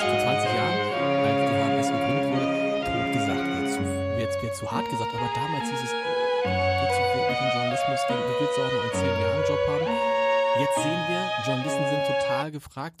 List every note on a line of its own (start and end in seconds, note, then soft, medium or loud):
0.00 0.82 G#2 medium
0.00 0.26 F#3 medium
0.00 0.47 D#5 medium
0.00 0.94 F#5 medium
0.25 0.49 G#3 soft
0.45 0.72 F#3 soft
0.45 0.91 C5 medium
0.70 0.93 G#3 soft
0.92 1.77 C#3 medium
0.92 1.19 F3 soft
0.92 1.76 C#5 medium
0.92 2.83 F5 medium
1.17 1.42 G#3 soft
1.41 1.65 F3 soft
1.64 1.88 G#3 soft
1.87 2.73 C#3 medium
1.87 2.14 F3 soft
1.87 2.32 C#5 medium
2.13 2.38 G#3 soft
2.35 2.61 F3 soft
2.35 2.84 D#5 medium
2.60 2.83 G#3 soft
2.82 3.66 C#3 medium
2.82 3.07 F3 soft
2.82 3.30 F5 medium
3.06 3.33 G#3 soft
3.28 3.55 F3 soft
3.28 3.75 F#5 medium
3.54 3.77 G#3 soft
3.76 4.55 F#2 medium
3.76 4.69 C#5 medium
4.71 5.38 A#3 soft
4.71 5.20 A#4 soft
4.71 5.61 A#5 medium
5.18 5.61 G#4 soft
5.59 6.24 A#3 soft
5.59 6.02 A#4 soft
5.59 6.44 G#5 medium
6.03 6.47 B4 medium
6.44 7.12 F#2 medium
6.44 6.90 C#5 medium
6.44 7.65 F#5 medium
6.89 7.30 B4 medium
7.29 7.89 B3 medium
7.29 7.72 D#5 medium
7.68 8.11 C#5 medium
7.68 8.11 F5 medium
8.09 8.72 B3 medium
8.09 8.92 B4 medium
8.09 8.93 D#5 medium
8.93 9.68 F#2 medium
8.93 9.39 A#4 medium
8.93 9.88 C#5 medium
9.37 9.88 B4 medium
9.86 10.54 A#3 soft
9.86 10.78 C#5 medium
9.86 10.77 A#5 medium
10.76 11.50 B2 soft
10.76 11.45 D#4 soft
10.76 11.66 D#5 medium
10.76 11.67 G#5 medium
11.67 12.43 C#3 soft
11.67 12.43 C#5 soft
11.67 12.43 G#5 medium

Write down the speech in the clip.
vor 20 Jahren als die HMS gegründet wurde, tot gesagt, wird zu, wird, wird zu hart gesagt, aber damals hieß es, oh, willst du wirklich in Journalismus gehen? Du willst auch noch in zehn Jahren einen Job haben. Jetzt sehen wir, Journalisten sind total gefragt.